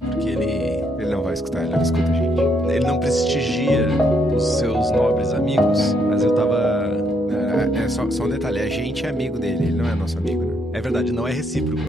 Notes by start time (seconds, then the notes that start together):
Already playing: C#2 B3 D#5
0.15 E4
0.36 G#4 C#5
0.60 B4
0.82 E5
1.03 B4
1.28 G#4
1.53 B3
1.73 E2 E5
1.99 B3
2.20 F#4
2.38 G#4 C#5
2.64 B4
2.84 F#5
3.04 B4
3.27 G#4
3.49 B3
3.67 D#2 C#5
3.91 C#4
4.00 D#5
4.11 F#4
4.32 B4
4.53 C#5
4.75 F#5
4.94 B4 C#5
5.17 B4
5.37 C#4
5.58 G#2 D#5
5.78 B3
6.00 D#4
6.21 B4
6.41 B4
6.65 D#5
6.86 B4
7.08 B4
7.32 B3
7.54 C#2 A#4
7.78 B3
8.01 E4
8.22 G#4
8.48 B4
8.71 E5
8.94 B4
9.16 G#4
9.39 B3
9.60 E2
10.24 B3 F#4 G#4
10.89 B3 F#4 G#4
11.55 D#2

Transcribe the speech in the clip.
porque ele, ele não vai escutar, ele não escuta a gente. ele não prestigia os seus nobres amigos, mas eu tava. Não, é só, só um detalhe, a gente é amigo dele, ele não é nosso amigo, né? É verdade, não é recíproco.